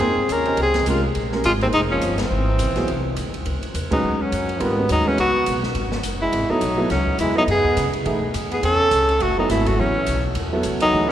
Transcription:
Already playing: trombone C4, tenor saxophone G#4
0.00 upright bass F2, grand piano A#3 D#4 G#4 C5
0.17 muted upright bass stroke
0.29 upright bass D#2, trombone C#4, tenor saxophone A#4, hi-hat pedal, ride
0.45 grand piano C#4 G4 C5 D#5, ride
0.57 upright bass C#2, trombone C4, ride
0.62 tenor saxophone G#4
0.74 snare, ride
0.86 upright bass C2, grand piano G#3 C#4 G4 A#4, trombone G#3, tenor saxophone F4, hi-hat pedal, ride
1.15 upright bass A#1, ride
1.32 grand piano G#3 C#4 G4 A#4, snare
1.44 upright bass G#1, trombone G#3, tenor saxophone F4, hi-hat pedal, ride
1.61 trombone D#3, grand piano A#3 D#4 G#4 C5, tenor saxophone C4, ride
1.73 upright bass F1, trombone G#3, tenor saxophone D#4, ride
1.91 trombone F3, tenor saxophone C#4
2.01 upright bass G1, hi-hat pedal, ride
2.18 trombone E3, tenor saxophone C4, snare, ride
2.31 upright bass G#1
2.59 upright bass B1, hi-hat pedal, ride
2.76 grand piano F#3 B3 E4 G#4, snare, ride
2.88 upright bass C2, ride
3.16 upright bass D2, hi-hat pedal, ride
3.34 ride
3.46 upright bass C#2, ride
3.63 ride
3.74 upright bass E2, hi-hat pedal, ride
3.90 trombone F#3, grand piano G#3 C#4 F#4 B4, tenor saxophone D#4, muted upright bass stroke, kick, ride
4.03 upright bass D#2
4.19 trombone F#3, tenor saxophone C#4
4.32 upright bass F#2, hi-hat pedal, ride
4.49 ride
4.60 upright bass G#2, trombone D#3, grand piano G3 C4 F4 A#4, tenor saxophone B3, ride
4.77 grand piano G#3 C#4 F#4 B4
4.89 upright bass D#2, trombone F#3, tenor saxophone D#4, hi-hat pedal, ride
5.06 trombone E3, grand piano G#3 C#4 F#4 B4, tenor saxophone C#4
5.18 upright bass C#2, trombone B3, tenor saxophone F#4, ride
5.46 upright bass B1, hi-hat pedal, ride
5.63 snare
5.75 upright bass G#1, ride
5.92 snare
6.03 upright bass F#1, hi-hat pedal, ride
6.21 trombone G#3, tenor saxophone E4
6.33 upright bass G#1, ride
6.49 grand piano F#3 B3 E4 A4, trombone F#3, tenor saxophone D#4, muted upright bass stroke
6.61 upright bass B1, hi-hat pedal, ride
6.77 grand piano F#3 B3 E4 A4
6.90 upright bass C#2, trombone F#3, tenor saxophone C#4, snare, ride
7.07 kick
7.18 upright bass E2, trombone G#3, tenor saxophone E4, hi-hat pedal, ride
7.35 trombone F#3, grand piano B3 E4 A4 D#5, tenor saxophone D#4
7.47 upright bass F#2, trombone B3, tenor saxophone G#4, ride
7.65 kick
7.77 upright bass C#3, hi-hat pedal, ride
7.93 ride
8.05 upright bass B2, grand piano E3 A3 D#4 G#4, ride
8.34 upright bass F#2, hi-hat pedal, ride
8.51 trombone B3, tenor saxophone G#4, ride
8.63 upright bass E2, trombone C#4, tenor saxophone A4, ride
8.91 upright bass C#2, hi-hat pedal, ride
9.09 ride
9.20 upright bass F#1, trombone A3, tenor saxophone F#4, ride
9.38 trombone F#3, grand piano F#3 B3 E4 A4, tenor saxophone D#4
9.49 upright bass G#1, trombone A3, tenor saxophone E4, snare, hi-hat pedal, ride
9.66 trombone A3, tenor saxophone F#4, kick, ride
9.78 upright bass A1, trombone E3, grand piano F#3 B3 E4 F#4, tenor saxophone C#4
10.06 upright bass B1, hi-hat pedal, ride
10.35 upright bass E2, ride
10.53 grand piano F#3 B3 E4 A4
10.63 upright bass C#2, hi-hat pedal, ride
10.80 trombone F#3, tenor saxophone D#4, ride
10.93 upright bass D#2, grand piano E3 A3 D#4 G#4
11.06 trombone D#3, tenor saxophone B3

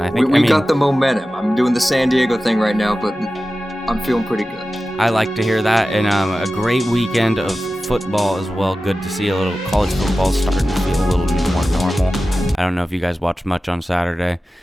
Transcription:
Already playing: analog synth pad F#3 C#4 G#4, string section F#4 C#5 G#5
0.25 cabasa
0.60 open hi-hat, cabasa
0.94 cabasa
1.11 cabasa
1.29 open hi-hat, cabasa
1.63 cabasa
1.97 open hi-hat, cabasa
2.32 cabasa
2.49 cabasa
2.66 open hi-hat, cabasa
3.01 cabasa
3.35 open hi-hat, cabasa
3.70 cabasa
3.87 cabasa
4.04 open hi-hat, cabasa
4.22 analog synth pad F#4
4.39 cabasa
4.73 open hi-hat, cabasa
5.08 cabasa
5.25 string section C#6, cabasa
5.42 open hi-hat, cabasa
5.77 cabasa
6.11 open hi-hat, cabasa
6.46 cabasa
6.63 cabasa
6.80 open hi-hat, cabasa
6.98 riser
7.15 cabasa
7.49 open hi-hat, cabasa
7.84 cabasa
8.01 cabasa
8.18 open hi-hat, cabasa
9.73 wobble bass F#1, analog synth pad F#3 C#4 G#4, string section F#4, kick, closed hi-hat, crash, sub drop
9.91 closed hi-hat, open hi-hat, cabasa
9.96 string section G#5, cross-stick, snare
10.06 string section C#5, snare, closed hi-hat
10.25 wobble bass F#1, closed hi-hat, open hi-hat, cabasa
10.34 snare
10.42 closed hi-hat
10.51 snare
10.60 wobble bass F#1, kick, closed hi-hat, cabasa
10.68 snare
10.77 snare, closed hi-hat, cabasa
10.94 wobble bass E1, cross-stick, closed hi-hat, open hi-hat, cabasa
11.11 kick, closed hi-hat
11.28 closed hi-hat, cabasa
11.37 cross-stick, snare
11.45 wobble bass C#2, snare, closed hi-hat
11.55 snare
11.63 kick, closed hi-hat, open hi-hat, cabasa
11.72 snare
11.80 closed hi-hat
11.89 cross-stick, snare
11.97 kick, closed hi-hat, cabasa
12.15 wobble bass F#1, snare, closed hi-hat, cabasa
12.23 kick
12.32 closed hi-hat, open hi-hat, cabasa
12.49 wobble bass F#1, kick, closed hi-hat

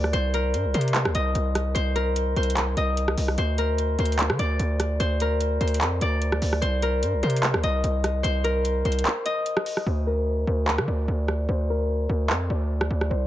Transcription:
Already playing: 808-style bass D2, harp A#4 C5 D5
0.04 cross-stick
0.13 808-style bass C2, harp C5, closed hi-hat
0.34 harp A#4, closed hi-hat
0.54 808-style bass G2, closed hi-hat
0.65 808-style bass C2
0.74 808-style bass C3, harp C5, closed hi-hat
0.81 closed hi-hat
0.88 closed hi-hat
0.94 clap, closed hi-hat
1.05 808-style bass D2, cross-stick
1.15 808-style bass C2, harp D#5, closed hi-hat
1.35 808-style bass C2, closed hi-hat
1.55 cross-stick, closed hi-hat
1.75 808-style bass C2, harp C5, closed hi-hat
1.96 harp A#4, closed hi-hat
2.16 closed hi-hat
2.36 808-style bass C2, harp C5, closed hi-hat
2.43 closed hi-hat
2.50 closed hi-hat
2.57 clap, closed hi-hat
2.77 808-style bass C2, harp D#5, closed hi-hat
2.97 closed hi-hat
3.08 cross-stick
3.18 808-style bass C2, open hi-hat
3.28 cross-stick
3.38 808-style bass D2, harp C5, closed hi-hat
3.58 harp A#4, closed hi-hat
3.78 closed hi-hat
3.99 808-style bass D2, harp C5, closed hi-hat
4.05 closed hi-hat
4.12 closed hi-hat
4.19 clap, closed hi-hat
4.30 808-style bass D3, cross-stick
4.39 808-style bass D2, harp D5, closed hi-hat
4.59 808-style bass D2, closed hi-hat
4.80 cross-stick, closed hi-hat
5.00 808-style bass D2, harp C5, closed hi-hat
5.20 harp A#4, closed hi-hat
5.41 closed hi-hat
5.61 808-style bass D2, harp C5, closed hi-hat
5.68 closed hi-hat
5.74 closed hi-hat
5.81 808-style bass F2, clap, closed hi-hat
6.01 808-style bass D2, harp D5, closed hi-hat
6.22 closed hi-hat
6.32 cross-stick
6.42 808-style bass D2, open hi-hat
6.53 cross-stick
6.62 808-style bass C2, harp C5, closed hi-hat
6.82 harp A#4, closed hi-hat
7.03 808-style bass G2, closed hi-hat
7.14 808-style bass C2
7.23 808-style bass C3, harp C5, closed hi-hat
7.30 closed hi-hat
7.36 closed hi-hat
7.43 clap, closed hi-hat
7.54 808-style bass D2, cross-stick
7.63 808-style bass C2, harp D#5, closed hi-hat
7.84 808-style bass C2, closed hi-hat
8.04 cross-stick, closed hi-hat
8.23 808-style bass C2, harp C5, closed hi-hat
8.44 harp A#4, closed hi-hat
8.65 closed hi-hat
8.85 808-style bass C2, harp C5, closed hi-hat
8.92 closed hi-hat
8.99 closed hi-hat
9.05 clap, closed hi-hat
9.26 harp D#5, closed hi-hat
9.46 closed hi-hat
9.57 cross-stick
9.66 open hi-hat
9.77 cross-stick
9.86 808-style bass D2, harp C5
10.07 harp A#4
10.47 808-style bass D2, harp C5
10.68 clap
10.78 808-style bass D3, cross-stick
10.88 808-style bass D2, harp D5
11.08 808-style bass D2
11.28 cross-stick
11.49 808-style bass D2, harp C5
11.70 harp A#4
12.09 808-style bass D2, harp C5
12.30 808-style bass F2, clap
12.50 808-style bass D2, harp D5
12.81 cross-stick
12.91 808-style bass D2
13.01 cross-stick
13.10 808-style bass C2, harp C5

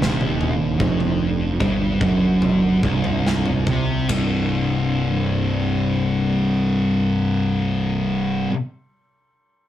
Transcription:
Already playing: synth drone C3 G3 D4
0.00 fingered electric bass D#1, distorted electric guitar D#2, snare
0.21 floor tom
0.41 floor tom
0.79 fingered electric bass F1, distorted electric guitar F2, synth drone F3, kick, floor tom
1.00 floor tom
1.60 fingered electric bass G1, distorted electric guitar G2, kick, floor tom
2.00 fingered electric bass F#1, distorted electric guitar F#2, kick, floor tom
2.42 floor tom
2.83 fingered electric bass C1, distorted electric guitar C2, kick, mid tom
3.04 floor tom
3.26 snare
3.46 floor tom
3.67 fingered electric bass C2, distorted electric guitar C3, kick, floor tom
4.09 fingered electric bass C1, distorted electric guitar C2 G2 C3, synth drone C3 G3 D4, kick, ride bell

